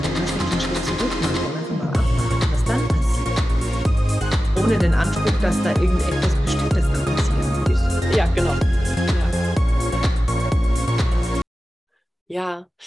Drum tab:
CC |----------------|x---------------|----------------|----------------|
HH |xxoxxxoxxxox----|xxoxxxoxxxoxxxox|xxoxxxoxxxoxxxox|xxoxxxoxxxoxxxox|
CP |xxxxxxxxxxxx----|----x-------x---|----x-------x---|----x-------x---|
T1 |--------------o-|----------------|----------------|----------------|
T2 |---------------o|----------------|----------------|----------------|
BD |----------------|o---o---o---o---|o---o---o---o---|o---o---o---o---|

CC |----------------|----------------|
HH |xxoxxxoxxxoxxxox|xxoxxxoxxxoxxxox|
CP |----x-------x---|----x-------x---|
T1 |----------------|----------------|
T2 |----------------|----------------|
BD |o---o---o---o---|o---o---o---o---|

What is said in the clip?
Und was, wenn ich einen Schritt zurück mache und einfach mal abwarte, was dann passiert? Mhm. Ohne den Anspruch, dass da irgendetwas Bestimmtes dann passieren muss. Ja, genau. Ja, ja. Ja,